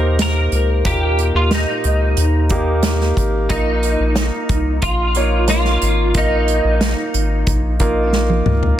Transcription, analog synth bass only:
Already playing: D#2
0.52 C#2
0.85 D#2
1.35 D#2
1.85 C#2
2.17 D#2
3.17 G#1
3.50 A#1
4.00 A#1
4.50 C2
4.83 A#1
5.82 G#1
6.15 A#1
6.64 A#1
7.14 G#1
7.47 A#1
8.46 C#2

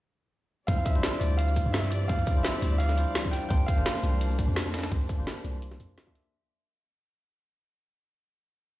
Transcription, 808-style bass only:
0.68 D2
0.95 A1
1.21 D2
1.66 G2
2.09 D2
2.36 A1
2.62 D2
3.50 C2
3.77 G1
4.03 C2
4.48 F2
4.92 C2
5.19 G1
5.45 C2
5.80 F2

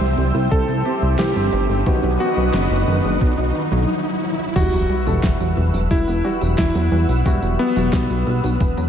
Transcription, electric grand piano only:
Already playing: C5
0.51 A4
1.19 G4
2.20 F#4
4.56 F#4
5.91 E4
6.58 E4
7.59 B3

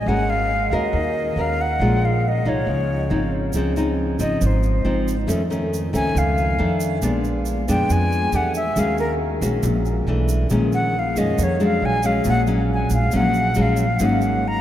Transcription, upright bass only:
0.06 G#1
0.71 D#2
0.93 D#2
1.36 D#2
1.79 A#1
2.45 C2
2.67 C#2
3.11 G#1
3.54 C#2
4.19 G#1
4.41 G#1
4.85 G#1
5.28 F2
5.94 C#2
6.15 C#2
6.60 F2
7.02 A#1
7.68 F2
7.90 F2
8.32 E2
8.76 D#2
9.41 A#1
9.63 A#1
10.07 B1
10.51 A#1
11.16 F2
11.38 F2
11.82 A#1
12.25 A#1
12.90 A#1
13.13 A#1
13.57 A#1
14.00 G#1

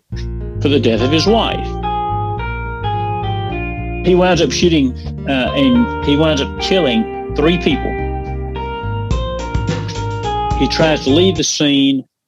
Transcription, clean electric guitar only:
1.00 F4
1.28 G4
1.83 G#4
2.39 A#4
2.84 G#4
3.24 G4
3.52 F4
5.48 C5
5.75 A#4
6.03 A#4
6.59 G4
7.42 F4
7.71 G4
8.56 A#4
9.12 C5
9.40 A#4
9.96 A#4
10.24 G#4
11.10 F4

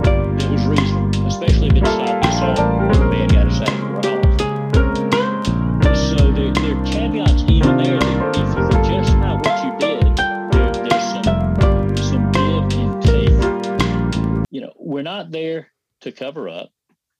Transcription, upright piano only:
Already playing: A#3 F4 A#4
0.00 G3 A#3
0.05 F4 G4
1.81 G3 A#3 F4 E5
1.87 A4
2.05 F5
2.22 G5
2.42 A4 C5
2.57 A#4 D5 A5
2.79 G4 A#4
2.89 G#3 C4 C#4
2.95 G#4
3.01 A#4
4.73 G#3 C4 C#4
4.79 A#4
5.80 D#3 C4 D4
5.86 A#4
7.61 D#3 C4 D4
7.66 F4
7.99 A#4 D5
8.20 A4 C5
8.56 G4 A#4
8.69 G3 A#3 F4
8.75 A4
10.50 G3 A#3 F4
10.56 A#4
11.58 G3 A#3 F4
11.63 G4
13.38 G3 A#3 F4
13.44 G4

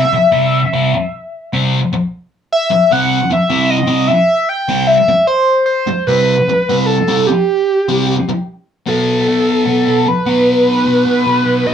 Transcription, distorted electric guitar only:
0.13 muted distorted electric guitar stroke
0.32 C3 G3 C4
0.73 C3 G3 C4
0.94 muted distorted electric guitar stroke
1.53 C3 G3 C4
1.93 muted distorted electric guitar stroke
2.70 muted distorted electric guitar stroke
2.91 C3 G3 C4
3.30 muted distorted electric guitar stroke
3.50 C3 G3 C4
3.87 C3 G3 C4
4.09 muted distorted electric guitar stroke
4.68 C3 G3 C4
5.08 muted distorted electric guitar stroke
5.87 muted distorted electric guitar stroke
6.07 C3 G3 C4
6.48 muted distorted electric guitar stroke
6.69 C3 G3 C4
7.08 C3 G3 C4
7.29 muted distorted electric guitar stroke
7.88 C3 G3 C4
8.28 muted distorted electric guitar stroke
8.86 B2 F#3 B3
9.27 B2 F#3 B3
9.65 B2 F#3 B3
9.85 F#3 B3
10.06 muted distorted electric guitar stroke
10.26 F#3 B3
10.85 B2 F#3 B3
11.05 F#3 B3
11.25 B2 F#3 B3
11.44 F#3 B3
11.64 B2 F#3 B3

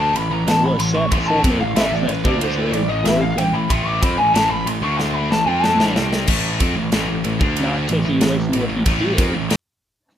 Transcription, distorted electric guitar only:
Already playing: D3 A3 D4
0.15 A2 E3
0.31 A2 E3
0.47 A2 E3
0.79 A2 E3
0.95 A2 E3
1.12 A2 E3 A3
1.43 F3 C4
1.60 A2 E3
1.76 A2 E3
1.92 A2 E3
2.08 A2 E3
2.24 D3 A3 D4
2.73 A2 E3
2.89 A2 E3
3.05 A2 E3
3.38 A2 E3
3.54 A2 E3
3.69 A2 E3 A3
4.02 F3 C4
4.19 A2 E3
4.34 A2 E3
4.51 A2 E3
4.67 A2 E3
4.82 D3 A3 D4
5.31 A2 E3
5.47 F3 C4 F4
5.79 A2 E3
5.95 C3 G3 C4
6.28 A2 E3 A3
6.61 F3 C4
6.76 A2 E3
6.93 A2 E3
7.09 A2 E3
7.25 A2 E3
7.40 D3 A3 D4
7.89 A2 E3
8.05 A2 E3
8.20 A2 E3
8.53 A2 E3
8.69 A2 E3
8.86 A2 E3 A3
9.18 F3 C4
9.34 A2 E3
9.50 A2 E3

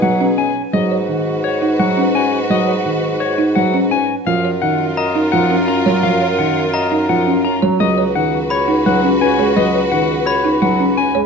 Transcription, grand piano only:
0.02 F#3
0.38 C#4
0.73 F#3
1.09 D#3
1.79 F#3
2.15 C#4
2.50 F#3
2.86 D#3
3.56 F#3
3.91 C#4
4.27 F3
4.62 D#3
5.33 F3
5.68 C#4
5.86 F#3
6.03 F3
6.39 D#3
7.09 F3
7.45 C#4
7.63 F#3
7.80 F#3
8.15 D#3
8.86 F#3
9.21 C#4
9.39 G#3
9.57 F#3
9.92 D#3
10.62 F#3
10.98 C#4
11.15 G#3

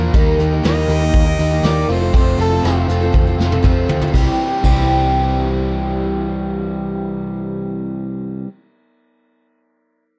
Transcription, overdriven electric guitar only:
Already playing: A#2 F3 A#3 D4 F4
0.14 D#3 A#3 D#4 G4
0.39 A#3 D#4 G4
0.64 D#3 A#3 D#4 G4
0.90 A#3 D#4 G4
1.39 A#3 D#4 G4
1.64 D#3 A#3 D#4 G4
1.89 F2 C3 F3 A3 C4 F4
2.14 F2 C3 F3 A3 C4 F4
2.39 F3 A3 C4 F4
2.63 F3 A3 C4 F4
2.88 F3 A3 C4 F4
3.38 F3 A3 C4 F4
3.63 F2 C3 F3 A3 C4 F4
4.12 C3 E3 G3 C4
4.17 G4
4.62 C3 E3 G3 C4
4.66 G4

